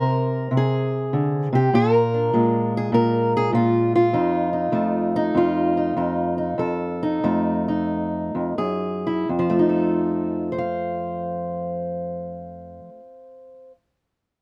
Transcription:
0.00 0.50 C3 medium
0.00 0.55 A#4 loud
0.00 1.71 C5 soft
0.51 1.51 C3 medium
0.57 1.55 G#4 loud
1.13 1.52 D3 medium
1.53 1.73 C3 medium
1.53 1.74 G4 medium
1.73 2.32 A#2 medium
1.73 2.74 A#4 loud
2.14 4.12 D4 soft
2.34 2.91 A#2 medium
2.34 4.14 G#3 soft
2.77 2.94 G#4 medium
2.92 3.51 A#2 medium
2.92 3.34 A#4 loud
3.37 3.54 G#4 loud
3.53 4.13 A#2 medium
3.53 3.94 F4 medium
3.96 5.36 F4 medium
4.13 4.72 F2 medium
4.13 4.53 D#4 medium
4.53 5.14 D#4 soft
4.72 5.33 F2 medium
4.72 6.56 A3 soft
5.16 5.76 D#4 medium
5.35 5.96 F2 medium
5.35 6.59 F4 medium
5.77 5.96 D#4 soft
5.96 6.57 F2 medium
5.96 6.37 D#4 soft
6.38 6.57 D#4 soft
6.58 7.22 F2 medium
6.58 8.56 A4 medium
7.03 7.67 D#4 medium
7.24 8.34 F2 medium
7.24 8.56 A3 medium
7.68 8.56 D#4 medium
8.35 8.57 F2 medium
8.58 9.27 F#2 medium
8.58 9.27 G#4 medium
9.07 9.27 E4 medium
9.29 12.79 F2 medium
9.39 12.89 F3 medium
9.50 13.00 A3 medium
9.59 10.52 D#4 medium
9.69 10.58 A4 medium
10.52 13.71 C5 medium
10.58 13.74 F5 medium

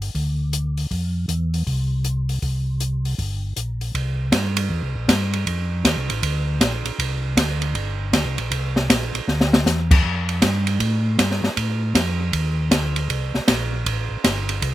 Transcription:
0.00 0.10 G1 medium
0.00 open hi-hat soft
0.14 0.86 D2 medium
0.14 kick soft
0.14 open hi-hat soft
0.53 closed hi-hat medium
0.77 open hi-hat soft
0.91 1.26 F2 medium
0.91 kick soft
0.91 open hi-hat soft
1.28 1.63 E2 medium
1.28 closed hi-hat medium
1.54 open hi-hat soft
1.67 2.39 C2 medium
1.67 kick soft
1.67 open hi-hat soft
2.04 closed hi-hat soft
2.29 open hi-hat soft
2.42 3.15 C2 medium
2.42 kick soft
2.42 open hi-hat soft
2.80 closed hi-hat soft
3.05 open hi-hat soft
3.18 3.54 G1 medium
3.18 kick soft
3.18 open hi-hat soft
3.56 3.92 A#1 medium
3.56 closed hi-hat medium
3.81 open hi-hat soft
3.94 4.31 C2 medium
3.94 kick soft
3.94 ride soft
4.32 4.69 G2 medium
4.32 kick soft
4.32 snare medium
4.32 hi-hat pedal medium
4.32 ride medium
4.57 ride medium
4.70 4.82 E2 medium
4.70 kick soft
4.83 4.96 C2 soft
4.95 5.07 A#1 medium
5.08 5.45 G2 medium
5.08 kick soft
5.08 snare medium
5.08 hi-hat pedal medium
5.08 ride medium
5.33 ride soft
5.46 5.83 F2 medium
5.46 kick soft
5.46 ride medium
5.84 5.97 D#2 medium
5.84 kick soft
5.84 snare medium
5.84 hi-hat pedal medium
5.84 ride medium
5.96 6.10 C2 medium
6.10 6.22 A1 medium
6.10 ride soft
6.22 6.60 D2 medium
6.22 kick soft
6.22 ride medium
6.61 6.84 A#1 medium
6.61 kick soft
6.61 snare medium
6.61 hi-hat pedal medium
6.61 ride medium
6.85 6.92 A#1 soft
6.85 ride soft
6.98 7.36 C2 medium
6.98 kick soft
6.98 ride medium
7.37 7.74 D2 medium
7.37 kick soft
7.37 snare medium
7.37 hi-hat pedal medium
7.37 ride medium
7.62 ride soft
7.75 8.12 G1 medium
7.75 kick soft
7.75 ride soft
8.13 8.26 D2 medium
8.13 kick soft
8.13 snare medium
8.13 hi-hat pedal medium
8.13 ride medium
8.25 8.38 C2 soft
8.38 8.50 A#1 medium
8.38 ride soft
8.51 8.88 C2 medium
8.51 kick soft
8.51 ride medium
8.76 snare medium
8.89 9.12 A#1 medium
8.89 kick soft
8.89 snare medium
8.89 hi-hat pedal medium
8.89 ride medium
9.14 9.21 A#1 soft
9.14 ride soft
9.28 9.65 D2 medium
9.28 snare soft
9.41 snare medium
9.53 snare medium
9.65 10.03 E2 medium
9.65 snare medium
9.65 hi-hat pedal medium
9.91 kick medium
9.91 crash medium
10.04 10.41 F2 medium
10.04 kick soft
10.29 ride soft
10.42 10.79 G2 medium
10.42 kick soft
10.42 snare medium
10.42 hi-hat pedal medium
10.42 ride medium
10.67 ride soft
10.80 11.17 A2 medium
10.80 kick soft
10.80 ride medium
11.18 11.41 G2 medium
11.18 kick soft
11.18 snare medium
11.18 hi-hat pedal medium
11.18 ride medium
11.31 snare soft
11.43 11.49 G2 soft
11.43 snare soft
11.57 11.94 A2 medium
11.57 kick soft
11.57 ride medium
11.95 12.32 F2 medium
11.95 kick soft
11.95 snare medium
11.95 hi-hat pedal medium
11.95 ride medium
12.33 12.70 D#2 medium
12.33 kick soft
12.33 ride medium
12.71 13.08 D2 medium
12.71 kick soft
12.71 snare medium
12.71 hi-hat pedal medium
12.71 ride medium
12.96 ride soft
13.09 13.32 C2 medium
13.09 kick soft
13.09 ride medium
13.34 13.41 C2 soft
13.34 snare soft
13.48 13.84 A#1 medium
13.48 kick soft
13.48 snare medium
13.48 hi-hat pedal medium
13.48 ride medium
13.86 14.09 A1 medium
13.86 kick soft
13.86 ride medium
14.10 14.17 A1 soft
14.24 14.61 G1 medium
14.24 kick soft
14.24 snare medium
14.24 hi-hat pedal medium
14.24 ride medium
14.49 ride soft
14.62 14.74 C2 medium
14.62 kick soft
14.62 ride medium

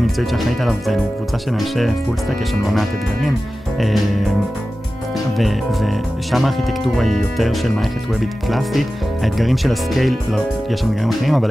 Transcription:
0.00 0.22 E1 loud
0.00 0.34 E3 medium
0.00 0.10 G#3 medium
0.00 0.25 C#4 medium
0.00 0.25 E4 soft
0.00 0.26 G#4 medium
0.00 0.26 B4 medium
0.09 1.28 B3 medium
0.09 kick medium
0.09 closed hi-hat medium
0.25 0.54 E1 medium
0.25 0.70 C#4 soft
0.25 0.70 E4 soft
0.25 0.71 G#4 soft
0.25 0.71 B4 medium
0.25 closed hi-hat soft
0.39 snare medium
0.69 1.24 G#1 medium
0.69 kick medium
0.69 closed hi-hat medium
0.85 1.77 C#4 medium
0.85 1.78 E4 medium
0.85 1.78 G#4 medium
0.85 1.78 C#5 medium
0.85 closed hi-hat soft
0.98 kick medium
0.98 closed hi-hat medium
1.28 1.84 G#1 medium
1.28 kick medium
1.28 closed hi-hat medium
1.46 closed hi-hat soft
1.58 2.13 C#4 medium
1.58 snare medium
1.75 closed hi-hat soft
1.87 2.15 E1 medium
1.87 closed hi-hat soft
2.04 closed hi-hat soft
2.16 2.61 F#1 medium
2.16 2.72 B3 medium
2.16 2.53 C#4 medium
2.16 2.53 E4 soft
2.16 2.53 F#4 medium
2.16 2.53 A4 medium
2.16 kick medium
2.16 closed hi-hat medium
2.47 kick medium
2.47 closed hi-hat medium
2.63 2.92 F#1 medium
2.63 3.44 C#4 medium
2.63 3.44 E4 medium
2.63 3.44 F#4 soft
2.63 3.44 A4 medium
2.63 snare soft
2.63 closed hi-hat medium
2.76 3.36 B3 medium
2.76 snare medium
3.06 3.62 C#2 medium
3.06 kick medium
3.06 closed hi-hat medium
3.23 closed hi-hat soft
3.35 3.64 A3 medium
3.35 kick medium
3.35 closed hi-hat medium
3.53 closed hi-hat soft
3.65 4.22 C#2 medium
3.65 4.51 A3 medium
3.65 4.25 C#4 medium
3.65 4.24 E4 medium
3.65 4.26 F#4 medium
3.65 4.25 B4 medium
3.65 kick medium
3.65 closed hi-hat medium
3.83 closed hi-hat soft
3.95 snare loud
4.25 4.53 A1 medium
4.25 5.11 A2 soft
4.25 4.85 C4 medium
4.25 4.85 E4 medium
4.25 4.85 A4 medium
4.25 4.85 B4 medium
4.25 kick medium
4.25 closed hi-hat soft
4.42 closed hi-hat soft
4.54 4.99 A1 loud
4.54 4.68 A3 medium
4.54 closed hi-hat medium
4.72 closed hi-hat soft
4.84 6.00 C4 medium
4.84 kick medium
4.84 closed hi-hat medium
5.01 5.29 A1 medium
5.01 5.47 C4 medium
5.01 5.47 E4 soft
5.01 5.47 A4 soft
5.01 5.47 C5 medium
5.01 closed hi-hat medium
5.15 snare medium
5.44 6.00 C2 loud
5.44 kick medium
5.44 closed hi-hat medium
5.60 6.53 C4 medium
5.60 6.53 E4 medium
5.60 6.54 A4 medium
5.60 6.54 B4 medium
5.60 closed hi-hat soft
5.74 kick medium
5.74 closed hi-hat medium
5.91 closed hi-hat soft
6.04 6.60 E2 medium
6.04 kick medium
6.04 closed hi-hat medium
6.21 closed hi-hat soft
6.28 6.36 D#4 medium
6.34 6.95 C4 medium
6.34 snare medium
6.51 closed hi-hat soft
6.64 6.91 F#1 medium
6.64 kick medium
6.64 closed hi-hat soft
6.81 closed hi-hat soft
6.92 7.37 E1 medium
6.92 7.78 E3 soft
6.92 7.53 B3 medium
6.92 7.28 D#4 medium
6.92 7.28 E4 medium
6.92 7.29 G#4 soft
6.92 7.29 B4 medium
6.92 kick medium
6.92 closed hi-hat medium
7.11 closed hi-hat soft
7.23 kick medium
7.23 closed hi-hat medium
7.38 7.67 E1 medium
7.38 8.19 D#4 soft
7.38 8.19 E4 soft
7.38 8.20 G#4 soft
7.38 8.20 C#5 medium
7.38 closed hi-hat soft
7.53 8.15 B3 medium
7.53 snare medium
7.70 closed hi-hat soft
7.83 8.38 B1 medium
7.83 kick medium
7.83 closed hi-hat medium
8.00 closed hi-hat soft
8.13 8.42 G#3 medium
8.13 kick medium
8.13 closed hi-hat medium
8.42 8.98 B1 medium
8.42 9.28 G#3 medium
8.42 9.01 D#4 medium
8.42 9.00 E4 medium
8.42 8.50 G4 soft
8.42 9.00 B4 medium
8.42 kick medium
8.42 closed hi-hat medium
8.49 9.00 G#4 soft
8.60 closed hi-hat soft
8.72 snare loud
8.90 closed hi-hat soft
9.01 9.30 E1 medium
9.01 9.87 E3 soft
9.01 9.61 C#4 medium
9.01 9.61 E4 medium
9.01 9.61 G#4 medium
9.01 9.61 B4 medium
9.01 kick medium
9.01 closed hi-hat soft
9.19 closed hi-hat soft
9.31 9.74 E1 loud
9.31 9.45 G#3 medium
9.31 closed hi-hat medium
9.49 closed hi-hat soft
9.61 10.76 B3 medium
9.61 kick medium
9.61 closed hi-hat medium
9.77 10.06 E1 medium
9.77 10.22 C#4 medium
9.77 10.23 E4 medium
9.77 10.23 G#4 soft
9.77 10.23 B4 medium
9.77 snare soft
9.77 closed hi-hat soft
9.90 snare medium
10.20 10.76 G#1 medium
10.20 kick medium
10.20 closed hi-hat medium
10.36 11.29 C#4 medium
10.36 11.29 E4 medium
10.36 11.30 G#4 medium
10.36 11.30 C#5 medium
10.36 closed hi-hat medium
10.51 kick medium
10.51 closed hi-hat medium
10.80 11.36 G#1 medium
10.80 kick medium
10.80 closed hi-hat medium
10.98 closed hi-hat soft
11.10 11.36 C#4 medium
11.10 snare loud
11.27 closed hi-hat soft

